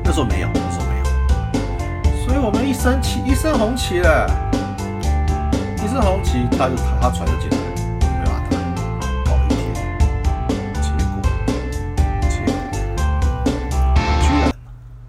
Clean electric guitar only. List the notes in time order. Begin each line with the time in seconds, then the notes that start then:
0.05 C4 G4
0.30 D4 F4
0.55 C4 G4
0.79 F4 A4
1.05 A4 C5
1.29 G4 B4
1.54 F4 A4
1.79 D4 F4
2.05 D4 A4
2.29 E4 G4
2.54 D4 A4
2.79 G4 B4
3.29 A4 C5
3.54 G4 B4
4.04 D4 A4
4.29 E4 G4
4.54 G4 B4
4.78 F4 A4
5.04 D4 G4
5.29 E4 G4
5.53 D4 A4
5.79 E4 G4
6.02 F4 A4
6.27 E4 G4
6.52 F4 A4
6.77 G4 B4
7.27 A4 C5
7.52 F4 A4
8.02 C4 G4
8.26 D4 F4
8.52 C4 G4
8.76 F4 A4
9.01 A4 C5
9.26 G4 B4
9.51 F4 A4
9.75 D4 F4
10.01 D4 A4
10.25 E4 G4
10.50 D4 A4
10.74 G4 B4
11.24 A4 C5
11.49 D4 A4
11.98 D4 G4
12.22 D4 F4
12.48 D4 G4
12.73 F4 A4
12.97 G4 C5
13.22 G4 B4
13.47 D4 A4
13.72 E4 G4
13.97 F4 A4
14.22 E4 G4
14.47 F4 A4